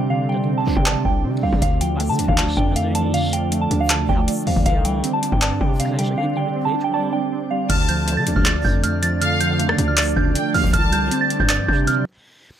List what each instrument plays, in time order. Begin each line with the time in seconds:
Already playing: 808-style bass C3, synth keys D3 G3 C4 D4 D5, ambient pad C4 D4 G4 D5
0.10 synth keys D3, synth bell F5
0.29 synth keys G3, synth bell G5
0.48 synth keys C4
0.58 synth bell A5
0.67 808-style bass C2, synth keys D4
0.77 808-style bass C3, synth bell G5, kick
0.86 synth keys D5, synth bell A5, clap
1.05 808-style bass C2, synth keys D4, synth bell G5, kick
1.24 808-style bass C3, synth keys C4
1.43 808-style bass C2, synth keys G3, synth bell F5
1.53 808-style bass C3, kick
1.62 808-style bass D2, synth keys D3, ambient pad A3 F4, synth bell F5, kick, closed hi-hat
1.81 synth keys F3, synth bell G5, closed hi-hat
2.00 synth keys A3, closed hi-hat
2.09 808-style bass D3, synth bell A5
2.19 808-style bass D2, synth keys D4, closed hi-hat
2.28 808-style bass D2, synth bell F5, kick
2.38 synth keys D5, synth bell A5, clap, closed hi-hat
2.57 808-style bass F2, synth keys D4, synth bell G5, kick
2.76 synth keys A3, synth bell F5, closed hi-hat
2.95 synth keys F3, synth bell A5, closed hi-hat
3.14 synth keys D3, synth bell F5, closed hi-hat
3.33 synth keys F3, synth bell G5, closed hi-hat
3.52 synth keys A3, closed hi-hat
3.61 synth bell A5
3.71 808-style bass D2, synth keys D4, closed hi-hat
3.80 synth bell F5
3.90 synth keys D5, synth bell A5, clap, closed hi-hat
4.09 808-style bass D2, synth keys D4, synth bell G5, kick
4.28 synth keys A3, closed hi-hat
4.47 808-style bass D2, synth keys F3, synth bell F5, open hi-hat
4.56 808-style bass D2, kick
4.66 808-style bass C2, synth keys D3, ambient pad C4 D4 G4, synth bell F5, kick, closed hi-hat
4.85 synth keys G3, synth bell G5, closed hi-hat
5.04 synth keys C4, closed hi-hat
5.13 synth bell A5
5.23 synth keys D4, closed hi-hat
5.32 808-style bass G2, synth bell G5, kick
5.42 synth keys D5, synth bell A5, clap, closed hi-hat
5.61 808-style bass C3, synth keys D4, synth bell G5, kick
5.80 synth keys C4, synth bell F5, closed hi-hat
5.99 synth keys G3, synth bell G5, closed hi-hat
6.18 synth keys D3, synth bell F5
6.37 synth keys G3, synth bell G5
6.56 synth keys C4
6.65 synth bell A5
6.75 synth keys D4
6.84 synth bell G5
6.94 synth keys D5, synth bell A5
7.13 synth keys D4, synth bell G5
7.32 synth keys C4
7.51 synth keys G3, synth bell F5
7.70 808-style bass D2, synth keys D3, ambient pad A3 D4 F4 D5, violin section A5, synth bell F6, kick, closed hi-hat, crash
7.88 synth keys F3, synth bell G6, closed hi-hat
8.08 synth keys A3, closed hi-hat
8.17 808-style bass D3, synth bell A6
8.27 808-style bass D2, synth keys D4, closed hi-hat
8.36 808-style bass D2, synth bell F6, kick
8.45 synth keys D5, synth bell A6, clap, closed hi-hat
8.64 808-style bass F2, synth keys D4, synth bell G6, kick
8.83 synth keys A3, synth bell F6, closed hi-hat
9.02 synth keys F3, synth bell A6, closed hi-hat
9.21 synth keys D3, violin section F5, synth bell F6, closed hi-hat
9.40 synth keys F3, synth bell G6, closed hi-hat
9.60 synth keys A3, closed hi-hat
9.69 synth bell A6, cross-stick
9.78 808-style bass D2, synth keys D4, closed hi-hat
9.88 synth bell F6
9.97 synth keys D5, synth bell A6, clap, closed hi-hat
10.16 808-style bass D2, synth keys D4, synth bell G6, kick
10.35 synth keys A3, violin section G5, closed hi-hat
10.54 808-style bass D2, synth keys F3, violin section F5, synth bell F6, open hi-hat
10.64 808-style bass D2, kick
10.73 808-style bass C2, synth keys D3, ambient pad C4 G4, violin section A5, synth bell F6, kick, closed hi-hat
10.92 synth keys G3, synth bell G6, closed hi-hat
11.11 synth keys C4, closed hi-hat
11.21 synth bell A6
11.30 synth keys D4, closed hi-hat
11.40 808-style bass G2, synth bell G6, kick
11.49 synth keys D5, synth bell A6, clap, closed hi-hat
11.68 808-style bass C3, synth keys D4, synth bell G6, kick
11.87 synth keys C4, synth bell F6, closed hi-hat